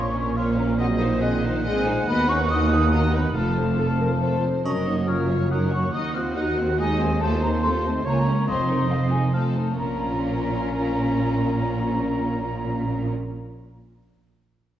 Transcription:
Already playing: A#1 A#2 A#3 C#4 F4 C#5 C#6
0.14 C#4 A#4
0.35 A#3 C4 F4 C#5 F5 C6
0.57 A#3 C#4 A#4 A#5
0.79 F#3 C4 G#4 D#5 F#5
1.01 F3 D#4 C5 F5
1.22 D#3 C4 G#4 D#5 F#5
1.43 D#3 D#4 C5 D#5
1.65 G#3 C4 G#4 D#5 G#5
1.86 D#4 C5
2.07 D#2 B3 F#4 D#5 B5
2.11 B3
2.28 C#4 D#4 B4 C#6
2.48 B3 D#4 F#4 D#5 D#6
2.70 D#4 B4
2.91 A#3 B3 F#4 D#5 A#5
3.13 B3 D#4 B4 B5
3.35 F1 F2 A3 F4 A4 F5 A5
3.57 C4 A4 C5
3.78 A3 F4 A4
3.99 C4 A4 A#4 C5
4.21 A3 F4 A4 C5
4.43 C4 A4 C5
4.64 F#1 F#2 F#3 C#4 A#4 D#5 C#6, triangle
4.86 A#3 D#4 F#4 C#5 D#6
5.07 F#3 C#4 F4 A#4 C#5 F6
5.29 A#3 F#4 C#5
5.50 F#3 C#4 D#4 A#4 F#5 D#6
5.72 A#3 C#4 F#4 C#5 C#6
5.92 D#2 D#4 D#5 D#6
6.14 C4 F4 F#4 C5 F6
6.36 D#4 F#4 D#5 F#5 F#6
6.57 C4 F#4 C5
6.78 G#3 D#4 D#5 G#5
6.99 C4 F#4 C5
7.20 A3 F4 A4 C5 A5
7.42 A#3 C4 D#4 C5 A#5
7.63 A3 C4 F4 A4 C6
7.84 A3 C4 D#4 C5 A5
8.05 C#2 A#3 F4 C#5 A#5
8.12 G#5
8.18 A#5
8.26 C#4 A#4
8.47 F1 F2 C4 F4 C5 D#5 C6
8.68 D#4 A#4
8.89 F3 C4 F4 C5 F5
9.09 G#3 D#4 A#4 G#5
9.32 A3 C4 F4 A4 F5 A5
9.55 D#4 A4 C5
9.75 A#1 A#2 A#3 C#4 F4 A#4 A#5

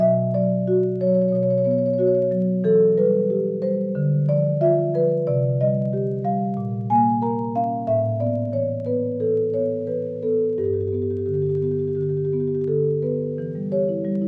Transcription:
0.00 B2 E5
0.34 F#3 D5
0.67 F#4
1.01 F#3 C#5
1.07 C#5
1.15 C#5
1.22 C#5
1.28 C#5
1.32 B2 C#5
1.43 C#5
1.50 C#5
1.58 C#5
1.64 B3 C#5
1.71 C#5
1.78 C#5
1.86 C#5
1.94 C#5
1.99 F#4 C#5
2.07 C#5
2.15 C#5
2.22 C#5
2.31 F#3
2.64 E3 A4
2.97 G3 B4
3.30 G4
3.62 G3 C5
3.95 D3
4.29 F3 D5
4.61 F4 E5
4.95 F3 B4
5.27 C3 D5
5.61 G3 D#5
5.93 G4
6.24 G3 F5
6.57 A#2
6.90 A#3 G#5
7.22 A#4 A#5
7.55 C#4 F5
7.87 A2 E5
8.20 B3 D5
8.53 E3 C#5
8.86 B3 B4
9.20 E3 A4
9.53 B3 C#5
9.87 E3 B4
10.23 B3 A4
10.58 G2 G4
10.65 G4
10.73 G4
10.81 G4
10.87 G4
10.93 B3 G4
11.02 G4
11.10 G4
11.18 G4
11.26 D3 G4
11.34 G4
11.42 G4
11.49 G4
11.57 G4
11.61 B3 G4
11.71 G4
11.79 G4
11.88 G4
11.95 D3 G4
12.02 G4
12.09 G4
12.17 G4
12.25 G4
12.32 B3 G4
12.40 G4
12.47 G4
12.55 G4
12.61 G4
12.67 D3 A4
13.02 B3 B4
13.38 E3
13.55 G3
13.72 G4 C#5
13.89 E4
14.05 G3
14.22 E4

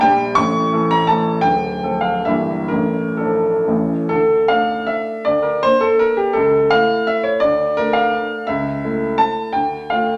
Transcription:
Already playing: A#1 A#2
0.01 G3 D4 G4 G5
0.35 A1 A2 C#6
0.73 E3 A3 A4
0.91 A#5
1.07 E3 A3 A4 A5
1.41 D1 D2 G5
1.83 F3 A3 A4
2.01 F5
2.25 G1 G2 E3 A#3 E4 E5
2.68 A1 A2 A#4
3.17 F3 A3 D4 A4
3.67 A1 A2 E3 A3 C#4
4.09 D2 A4
4.48 A3 D4 F5
4.87 E5
5.25 D2 D5
5.42 A#4
5.63 A#3 D4 C5
5.81 A4
5.99 A#4
6.17 G4
6.33 C#2 A4
6.71 A3 E4 F5
7.07 E5
7.24 C#5
7.40 D2 D5
7.77 A3 D4 A#4
7.93 F5
8.47 C#2 E5
8.84 A3 E4
9.18 A5
9.53 D2 G5
9.90 A3 F4 F5

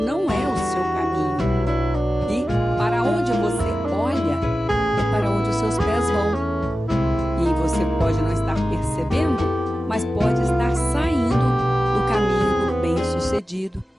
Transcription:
Already playing: D3 B3 D4 E4 A4
0.01 kick, closed hi-hat
0.28 E2 D3 E3 G3 D4 F#4, kick, crash
0.56 E2 G3 D4 F#4, cross-stick, closed hi-hat
0.84 E3, closed hi-hat
1.12 F#3, closed hi-hat
1.39 B1 B2 G3 D4 E4 F#4, kick, cross-stick, closed hi-hat
1.66 D4 E4 F#4, closed hi-hat
1.94 D4, closed hi-hat
2.21 E2, kick, closed hi-hat
2.48 A#1 A#2 G#3 D4 F4, kick, cross-stick, closed hi-hat
2.77 A#1, closed hi-hat
3.04 G#3 D4 E4, closed hi-hat
3.31 G#3 A#3 D4 E4, cross-stick, closed hi-hat
3.59 F2 F3 E4, kick, closed hi-hat
3.86 D4, closed hi-hat
4.13 G#3 D4 E4, cross-stick, closed hi-hat
4.41 A#1 C#4 G#4 B4, kick, closed hi-hat
4.69 A1 A3 B3 G#4, kick, closed hi-hat
4.97 A1 C#4 G#4 B4, cross-stick, closed hi-hat
5.22 E4, closed hi-hat
5.53 closed hi-hat
5.79 E2 E3 C#4 G#4 B4, kick, cross-stick, closed hi-hat
6.07 C#4 G#4 B4, closed hi-hat
6.34 A3 C#4, closed hi-hat
6.63 A1, kick, closed hi-hat
6.89 C2 C3 G#3 A#3 C4 E4, kick, cross-stick, closed hi-hat
7.18 C2, closed hi-hat
7.45 A#3 D#4, closed hi-hat
7.72 G#3 A#3 E4, cross-stick, closed hi-hat
8.01 G#1 C3 E4, kick, closed hi-hat
8.29 closed hi-hat
8.55 G#3 A#3 D#4, cross-stick, closed hi-hat
8.83 C2, kick, closed hi-hat
9.10 F2 F3 B3 E4 G4 A4, kick, closed hi-hat
9.38 F2 B3 E4 A4, cross-stick, closed hi-hat
9.66 closed hi-hat
9.92 B3 E4 A4, closed hi-hat
10.20 C2 C3 B3 E4 F4 A4, kick, cross-stick, closed hi-hat
10.48 F4, closed hi-hat
10.76 E4, closed hi-hat
11.03 F2, kick, closed hi-hat
11.30 B1 B2 F3 A3 B3 D4 G4, kick, cross-stick, closed hi-hat
11.58 B1, closed hi-hat
11.85 closed hi-hat
12.12 C4 D4 G#4, cross-stick, closed hi-hat
12.40 E2 E3 C4, kick, closed hi-hat
12.68 B3, closed hi-hat
12.96 C4 D4 G#4, cross-stick, closed hi-hat
13.24 E2, kick, closed hi-hat

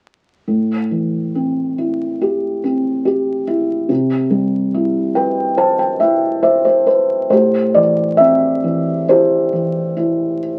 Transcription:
0.48 A2
0.91 E3
1.35 C4
1.78 E4
2.21 G4
2.64 C4
3.05 G4
3.47 E4
3.89 C3
4.30 G3
4.74 E4
5.15 B4 G5
5.57 C5 A5
5.79 G5
6.00 E4 E5
6.43 C5 E5
6.65 C5
6.86 B4 C5
7.30 A2 G4 C5
7.74 E3 D5
8.17 C4 E5
8.64 E3
9.08 E4 G4 C5
9.53 E3
9.97 E4

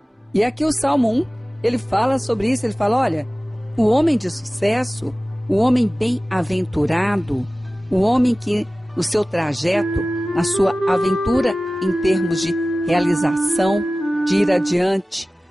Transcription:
0.14 A2
9.74 E4
10.27 F4
10.54 G4
10.80 G4
11.34 F4
11.87 E4
12.42 E4
12.94 D4
13.48 E4
14.01 D4

